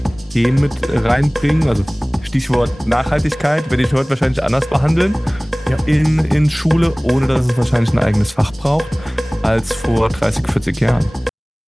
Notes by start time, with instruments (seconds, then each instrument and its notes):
0.05 log drum bass G#1, kick, shaker
0.19 shaker
0.31 open hi-hat, shaker
0.44 cross-stick, shaker
0.57 kick, shaker
0.71 log drum bass B1, shaker
0.83 cross-stick, open hi-hat, shaker
0.97 log drum bass G#1, shaker
1.09 log drum bass G#1, kick, shaker
1.23 log drum bass F#1, shaker
1.36 cross-stick, open hi-hat, shaker
1.49 log drum bass B1, cross-stick, shaker
1.61 log drum bass G#1, kick, shaker
1.75 kick, shaker
1.88 log drum bass G#1, open hi-hat, shaker
2.01 log drum bass B1, shaker
2.14 log drum bass G#1, kick, shaker
2.27 shaker
2.39 open hi-hat, shaker
2.53 log drum bass G#1, cross-stick, shaker
2.66 kick, shaker
2.80 log drum bass B1, shaker
2.92 cross-stick, open hi-hat, shaker
3.06 log drum bass G#1, shaker
3.18 kick, shaker
3.32 cross-stick, shaker
3.44 open hi-hat, shaker
3.58 cross-stick, shaker
3.70 kick, shaker
3.84 kick, cross-stick, shaker
3.96 open hi-hat, shaker
4.10 shaker
4.22 log drum bass A#1, kick, shaker
4.36 shaker
4.48 open hi-hat, shaker
4.61 cross-stick, shaker
4.74 kick, shaker
4.88 log drum bass C#2, shaker
5.00 cross-stick, open hi-hat, shaker
5.14 log drum bass A#1, shaker
5.27 log drum bass A#1, kick, shaker
5.40 log drum bass G#1, shaker
5.53 cross-stick, open hi-hat, shaker
5.66 log drum bass C#2, cross-stick, shaker
5.79 log drum bass A#1, kick, shaker
5.92 kick, shaker
6.05 log drum bass A#1, open hi-hat, shaker
6.18 log drum bass C#2, shaker
6.31 log drum bass B1, kick, shaker
6.45 shaker
6.57 open hi-hat, shaker
6.70 log drum bass B1, cross-stick, shaker
6.83 kick, shaker
6.97 log drum bass C#2, shaker
7.09 cross-stick, open hi-hat, shaker
7.23 log drum bass B1, shaker
7.35 log drum bass B2, kick, shaker
7.49 cross-stick, shaker
7.62 log drum bass B1, open hi-hat, shaker
7.75 cross-stick, shaker
7.88 log drum bass C#2, kick, shaker
8.01 kick, cross-stick, shaker
8.14 log drum bass B1, open hi-hat, shaker
8.28 shaker
8.40 log drum bass G#1, kick, shaker
8.54 shaker
8.66 open hi-hat, shaker
8.79 cross-stick, shaker
8.92 kick, shaker
9.05 log drum bass B1, shaker
9.18 cross-stick, open hi-hat, shaker
9.32 log drum bass G#1, shaker
9.44 log drum bass G#1, kick, shaker
9.58 log drum bass F#1, shaker
9.71 cross-stick, open hi-hat, shaker
9.84 log drum bass B1, cross-stick, shaker
9.96 log drum bass G#1, kick, shaker
10.10 kick, shaker
10.23 log drum bass G#1, open hi-hat, shaker
10.36 log drum bass B1, shaker
10.49 log drum bass G#1, kick, shaker
10.62 shaker
10.74 open hi-hat, shaker
10.88 log drum bass G#1, cross-stick, shaker
11.01 kick, shaker
11.14 log drum bass B1, shaker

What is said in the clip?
Themen mit reinbringen. Also Stichwort Nachhaltigkeit werde ich heute wahrscheinlich anders behandeln ja. in, in Schule, ohne dass es wahrscheinlich ein eigenes Fach braucht, als vor 30, 40 Jahren.